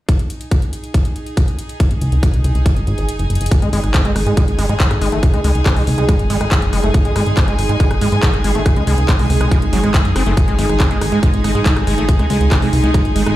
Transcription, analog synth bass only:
1.91 1.98 G#1 medium
2.01 2.09 C#2 loud
2.12 2.20 C#2 loud
2.34 2.41 C2 medium
2.44 2.52 C2 loud
2.55 2.62 C2 medium
2.76 2.84 G#1 medium
2.87 2.95 G#1 medium
2.98 3.05 G#1 medium
3.19 3.27 F#1 medium
3.30 3.37 F#1 medium
3.41 3.48 F#1 medium
3.62 3.70 G#1 medium
3.73 3.80 G#1 loud
3.84 3.91 G#1 medium
4.05 4.12 G#1 medium
4.16 4.23 G#1 loud
4.26 4.34 G#2 medium
4.48 4.55 G#1 medium
4.59 4.66 G#1 loud
4.69 4.77 G#2 medium
4.91 4.98 G#1 medium
5.01 5.09 G#1 medium
5.12 5.20 G#1 medium
5.34 5.41 C#2 medium
5.44 5.52 C#2 loud
5.55 5.62 C#2 medium
5.76 5.84 C2 medium
5.87 5.95 C2 loud
5.98 6.05 C2 medium
6.19 6.27 G#1 medium
6.30 6.37 G#1 loud
6.41 6.48 G#1 medium
6.62 6.70 F#1 medium
6.73 6.80 F#1 loud
6.84 6.91 F#1 loud
7.05 7.12 G#1 medium
7.16 7.23 G#1 loud
7.26 7.34 G#1 loud
7.48 7.55 G#1 medium
7.59 7.66 G#1 loud
7.69 7.77 G#2 medium
7.91 7.98 G#1 medium
8.01 8.09 G#1 loud
8.12 8.20 G#2 medium
8.34 8.41 G#1 medium
8.44 8.52 G#1 loud
8.55 8.62 G#1 medium
8.76 8.84 C#2 medium
8.87 8.95 C#2 loud
8.98 9.05 C#2 loud
9.19 9.27 C2 medium
9.30 9.37 C2 loud
9.41 9.48 C2 medium
9.62 9.70 G#1 medium
9.73 9.80 G#1 loud
9.84 9.91 G#1 medium
10.05 10.12 F#1 medium
10.16 10.23 F#1 loud
10.26 10.34 F#1 loud
10.48 10.55 G#1 medium
10.59 10.66 G#1 loud
10.69 10.77 G#1 loud
10.91 10.98 G#1 medium
11.01 11.09 G#1 loud
11.12 11.20 G#2 medium
11.34 11.41 G#1 medium
11.44 11.52 G#1 loud
11.55 11.62 G#2 medium
11.76 11.84 G#1 medium
11.87 11.95 G#1 loud
11.98 12.05 G#1 medium
12.19 12.27 C#2 medium
12.30 12.37 C#2 loud
12.41 12.48 C#2 loud
12.62 12.70 C2 medium
12.73 12.80 C2 loud
12.84 12.91 C2 medium
13.05 13.12 G#1 medium
13.16 13.23 G#1 medium
13.26 13.34 G#1 medium

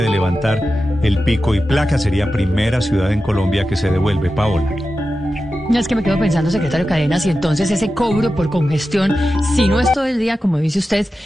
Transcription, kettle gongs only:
0.00 1.12 D3 medium
0.07 0.15 E4 soft
0.62 2.22 D4 medium
0.67 3.88 D2 medium
1.17 1.25 E4 soft
2.26 2.34 E4 soft
2.80 4.40 D4 medium
3.34 3.42 E4 soft
3.89 5.48 D3 medium
4.43 4.51 E4 soft
4.98 6.54 D4 medium
5.53 5.61 E4 soft
6.06 7.57 D3 medium
6.59 6.67 E4 soft
7.11 8.58 D4 medium
7.62 7.70 E4 soft
8.12 9.55 D3 medium
8.61 8.69 E4 soft
9.10 9.94 D4 soft
9.15 9.94 D2 medium
9.60 9.68 E4 soft

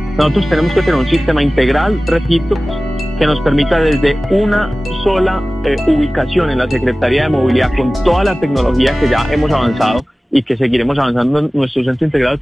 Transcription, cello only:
0.00 0.23 G3 medium
0.22 1.17 D4 loud
1.15 1.45 C#4 medium
1.46 2.34 B3 medium
8.56 8.70 G3 medium
8.87 9.37 D4 loud
9.36 9.49 C#4 loud
9.49 10.01 B3 loud

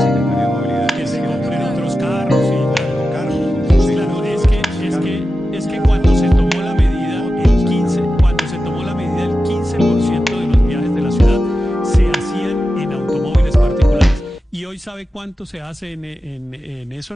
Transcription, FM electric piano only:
0.00 1.27 C3 medium
0.00 1.27 G3 medium
0.00 1.27 D4 medium
0.00 1.28 D#4 medium
0.00 1.28 A#4 medium
0.00 1.28 F5 medium
2.29 3.28 C3 medium
2.29 3.28 G3 medium
2.29 3.28 D4 medium
2.29 3.28 D#4 medium
2.29 3.29 A#4 medium
2.29 3.29 C5 medium
3.70 5.02 F3 medium
3.70 5.02 C4 medium
3.70 5.03 D#4 medium
3.70 3.79 G4 medium
3.79 5.06 G#4 medium
6.04 7.03 F3 medium
6.04 7.03 C4 medium
6.04 7.03 D#4 medium
6.04 7.04 G#4 medium
7.45 8.77 F3 medium
7.45 8.77 A#3 medium
7.45 8.78 D4 medium
7.45 8.78 G#4 medium
9.79 10.77 F3 medium
9.79 10.78 A#3 medium
9.79 10.78 D4 medium
9.79 10.79 G#4 medium
11.20 12.52 G3 medium
11.20 12.52 D4 medium
11.20 12.53 F4 medium
11.20 12.53 A#4 medium
13.09 13.34 D4 medium
13.09 13.34 A#4 medium
13.36 13.54 C5 medium
13.56 13.81 F4 medium
13.56 13.81 D5 medium
13.83 14.27 D4 soft
13.83 14.27 A#4 medium

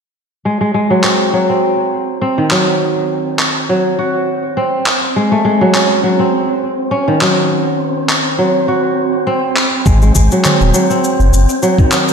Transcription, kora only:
0.45 0.60 G#3 medium
0.61 0.73 G#3 medium
0.74 2.41 G#3 medium
0.90 1.32 F#3 medium
1.04 1.49 C4 medium
1.33 2.41 F#3 medium
1.49 2.21 C4 medium
2.21 4.01 C4 medium
2.38 4.72 D#3 medium
2.51 3.68 F#3 medium
3.69 5.21 F#3 medium
3.99 5.45 F#4 medium
4.57 5.81 C4 medium
5.16 5.43 G#3 medium
5.32 5.51 A3 medium
5.45 7.12 G#3 medium
5.61 6.02 F#3 medium
5.75 6.25 C#4 medium
6.03 7.12 F#3 medium
6.19 6.97 C4 medium
6.91 8.65 C#4 medium
7.08 9.42 D#3 medium
7.21 8.37 F#3 medium
8.38 9.91 F#3 medium
8.68 10.14 F#4 medium
9.27 10.45 C4 medium
9.86 10.01 G#3 medium
10.02 10.14 G#3 medium
10.15 11.82 G#3 medium
10.32 10.73 F#3 medium
10.45 10.90 C4 medium
10.74 11.61 F#3 medium
10.90 12.13 C4 medium
11.63 11.82 F#3 medium
11.78 12.13 D#3 medium
11.92 12.13 F#3 medium

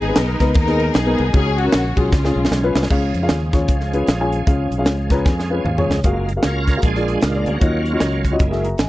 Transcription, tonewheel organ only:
0.00 1.32 G#3 medium
0.00 1.32 B3 medium
0.00 1.32 D#4 medium
1.33 2.10 G#3 medium
1.33 2.10 C#4 medium
1.33 1.40 F4 medium
1.38 2.13 F#4 medium
2.12 2.89 G#3 medium
2.12 2.89 C#4 medium
2.12 2.89 F4 medium
2.90 6.00 F3 medium
2.90 6.00 G#3 medium
2.90 6.00 C#4 medium
2.90 2.96 F#4 medium
2.95 6.02 G#4 medium
6.04 6.33 G#3 soft
6.04 6.33 A#3 soft
6.04 6.33 F4 medium
6.44 6.80 C#4 medium
6.44 6.81 F4 medium
6.44 6.85 A#4 medium
6.84 7.58 G#3 soft
6.84 7.58 D4 medium
6.84 7.58 F4 medium
6.84 7.21 G#4 medium
7.23 7.45 A#4 medium
7.47 8.21 A#3 medium
7.47 7.61 C#4 medium
7.47 7.83 F#4 medium
7.61 8.36 F#3 medium
7.61 8.36 C#4 soft
7.61 8.36 F4 medium
8.41 8.69 G#3 medium
8.41 8.69 A#3 soft
8.41 8.69 E4 medium

